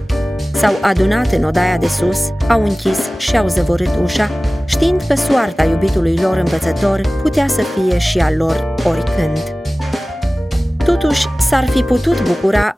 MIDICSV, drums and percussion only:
0, 0, Header, 1, 2, 480
1, 0, Start_track
1, 0, Key_signature, -2, "minor"
1, 0, Tempo, 579151
1, 78, Time_signature, 4, 2, 24, 8
1, 10466, End_track
2, 0, Start_track
2, 0, Title_t, "Drums"
2, 77, Note_on_c, 9, 42, 75
2, 80, Note_on_c, 9, 36, 96
2, 159, Note_off_c, 9, 42, 0
2, 163, Note_off_c, 9, 36, 0
2, 322, Note_on_c, 9, 42, 62
2, 405, Note_off_c, 9, 42, 0
2, 451, Note_on_c, 9, 38, 33
2, 534, Note_off_c, 9, 38, 0
2, 553, Note_on_c, 9, 42, 85
2, 561, Note_on_c, 9, 38, 102
2, 635, Note_off_c, 9, 42, 0
2, 643, Note_off_c, 9, 38, 0
2, 789, Note_on_c, 9, 42, 69
2, 800, Note_on_c, 9, 36, 89
2, 872, Note_off_c, 9, 42, 0
2, 883, Note_off_c, 9, 36, 0
2, 1031, Note_on_c, 9, 42, 80
2, 1038, Note_on_c, 9, 36, 84
2, 1114, Note_off_c, 9, 42, 0
2, 1121, Note_off_c, 9, 36, 0
2, 1278, Note_on_c, 9, 42, 66
2, 1361, Note_off_c, 9, 42, 0
2, 1517, Note_on_c, 9, 42, 86
2, 1522, Note_on_c, 9, 38, 97
2, 1600, Note_off_c, 9, 42, 0
2, 1605, Note_off_c, 9, 38, 0
2, 1758, Note_on_c, 9, 42, 68
2, 1840, Note_off_c, 9, 42, 0
2, 1991, Note_on_c, 9, 42, 72
2, 1994, Note_on_c, 9, 36, 91
2, 2074, Note_off_c, 9, 42, 0
2, 2077, Note_off_c, 9, 36, 0
2, 2234, Note_on_c, 9, 42, 60
2, 2317, Note_off_c, 9, 42, 0
2, 2365, Note_on_c, 9, 38, 29
2, 2448, Note_off_c, 9, 38, 0
2, 2468, Note_on_c, 9, 42, 85
2, 2476, Note_on_c, 9, 38, 103
2, 2551, Note_off_c, 9, 42, 0
2, 2559, Note_off_c, 9, 38, 0
2, 2706, Note_on_c, 9, 42, 71
2, 2717, Note_on_c, 9, 36, 82
2, 2789, Note_off_c, 9, 42, 0
2, 2800, Note_off_c, 9, 36, 0
2, 2951, Note_on_c, 9, 42, 83
2, 2957, Note_on_c, 9, 36, 83
2, 3034, Note_off_c, 9, 42, 0
2, 3040, Note_off_c, 9, 36, 0
2, 3196, Note_on_c, 9, 36, 71
2, 3201, Note_on_c, 9, 42, 75
2, 3279, Note_off_c, 9, 36, 0
2, 3284, Note_off_c, 9, 42, 0
2, 3441, Note_on_c, 9, 42, 96
2, 3445, Note_on_c, 9, 38, 100
2, 3524, Note_off_c, 9, 42, 0
2, 3528, Note_off_c, 9, 38, 0
2, 3680, Note_on_c, 9, 36, 81
2, 3682, Note_on_c, 9, 38, 30
2, 3683, Note_on_c, 9, 42, 71
2, 3763, Note_off_c, 9, 36, 0
2, 3765, Note_off_c, 9, 38, 0
2, 3766, Note_off_c, 9, 42, 0
2, 3916, Note_on_c, 9, 42, 75
2, 3917, Note_on_c, 9, 36, 101
2, 3999, Note_off_c, 9, 42, 0
2, 4000, Note_off_c, 9, 36, 0
2, 4158, Note_on_c, 9, 42, 66
2, 4241, Note_off_c, 9, 42, 0
2, 4285, Note_on_c, 9, 38, 31
2, 4368, Note_off_c, 9, 38, 0
2, 4391, Note_on_c, 9, 42, 90
2, 4399, Note_on_c, 9, 38, 97
2, 4474, Note_off_c, 9, 42, 0
2, 4482, Note_off_c, 9, 38, 0
2, 4629, Note_on_c, 9, 42, 66
2, 4640, Note_on_c, 9, 36, 88
2, 4712, Note_off_c, 9, 42, 0
2, 4722, Note_off_c, 9, 36, 0
2, 4868, Note_on_c, 9, 42, 92
2, 4878, Note_on_c, 9, 36, 89
2, 4951, Note_off_c, 9, 42, 0
2, 4961, Note_off_c, 9, 36, 0
2, 5113, Note_on_c, 9, 42, 71
2, 5196, Note_off_c, 9, 42, 0
2, 5358, Note_on_c, 9, 42, 87
2, 5362, Note_on_c, 9, 38, 87
2, 5441, Note_off_c, 9, 42, 0
2, 5445, Note_off_c, 9, 38, 0
2, 5601, Note_on_c, 9, 38, 33
2, 5602, Note_on_c, 9, 42, 65
2, 5684, Note_off_c, 9, 38, 0
2, 5685, Note_off_c, 9, 42, 0
2, 5836, Note_on_c, 9, 42, 78
2, 5839, Note_on_c, 9, 36, 98
2, 5919, Note_off_c, 9, 42, 0
2, 5921, Note_off_c, 9, 36, 0
2, 6074, Note_on_c, 9, 42, 63
2, 6157, Note_off_c, 9, 42, 0
2, 6312, Note_on_c, 9, 42, 87
2, 6319, Note_on_c, 9, 38, 102
2, 6394, Note_off_c, 9, 42, 0
2, 6402, Note_off_c, 9, 38, 0
2, 6550, Note_on_c, 9, 42, 64
2, 6560, Note_on_c, 9, 36, 82
2, 6633, Note_off_c, 9, 42, 0
2, 6643, Note_off_c, 9, 36, 0
2, 6792, Note_on_c, 9, 42, 81
2, 6800, Note_on_c, 9, 36, 83
2, 6875, Note_off_c, 9, 42, 0
2, 6883, Note_off_c, 9, 36, 0
2, 7037, Note_on_c, 9, 42, 71
2, 7120, Note_off_c, 9, 42, 0
2, 7277, Note_on_c, 9, 42, 96
2, 7281, Note_on_c, 9, 38, 95
2, 7360, Note_off_c, 9, 42, 0
2, 7364, Note_off_c, 9, 38, 0
2, 7518, Note_on_c, 9, 36, 95
2, 7520, Note_on_c, 9, 38, 31
2, 7521, Note_on_c, 9, 42, 66
2, 7601, Note_off_c, 9, 36, 0
2, 7603, Note_off_c, 9, 38, 0
2, 7604, Note_off_c, 9, 42, 0
2, 7756, Note_on_c, 9, 42, 82
2, 7839, Note_off_c, 9, 42, 0
2, 7997, Note_on_c, 9, 42, 69
2, 8080, Note_off_c, 9, 42, 0
2, 8122, Note_on_c, 9, 38, 33
2, 8205, Note_off_c, 9, 38, 0
2, 8226, Note_on_c, 9, 42, 88
2, 8234, Note_on_c, 9, 38, 105
2, 8309, Note_off_c, 9, 42, 0
2, 8317, Note_off_c, 9, 38, 0
2, 8468, Note_on_c, 9, 42, 68
2, 8480, Note_on_c, 9, 36, 89
2, 8550, Note_off_c, 9, 42, 0
2, 8563, Note_off_c, 9, 36, 0
2, 8709, Note_on_c, 9, 42, 92
2, 8719, Note_on_c, 9, 36, 84
2, 8792, Note_off_c, 9, 42, 0
2, 8802, Note_off_c, 9, 36, 0
2, 8957, Note_on_c, 9, 36, 86
2, 8957, Note_on_c, 9, 42, 73
2, 9040, Note_off_c, 9, 36, 0
2, 9040, Note_off_c, 9, 42, 0
2, 9201, Note_on_c, 9, 42, 93
2, 9205, Note_on_c, 9, 38, 93
2, 9283, Note_off_c, 9, 42, 0
2, 9288, Note_off_c, 9, 38, 0
2, 9442, Note_on_c, 9, 38, 31
2, 9443, Note_on_c, 9, 36, 94
2, 9443, Note_on_c, 9, 42, 70
2, 9525, Note_off_c, 9, 36, 0
2, 9525, Note_off_c, 9, 38, 0
2, 9526, Note_off_c, 9, 42, 0
2, 9677, Note_on_c, 9, 42, 76
2, 9680, Note_on_c, 9, 36, 111
2, 9760, Note_off_c, 9, 42, 0
2, 9763, Note_off_c, 9, 36, 0
2, 9918, Note_on_c, 9, 42, 60
2, 10001, Note_off_c, 9, 42, 0
2, 10051, Note_on_c, 9, 38, 33
2, 10133, Note_off_c, 9, 38, 0
2, 10158, Note_on_c, 9, 42, 95
2, 10166, Note_on_c, 9, 38, 106
2, 10241, Note_off_c, 9, 42, 0
2, 10249, Note_off_c, 9, 38, 0
2, 10397, Note_on_c, 9, 42, 73
2, 10404, Note_on_c, 9, 36, 87
2, 10466, Note_off_c, 9, 36, 0
2, 10466, Note_off_c, 9, 42, 0
2, 10466, End_track
0, 0, End_of_file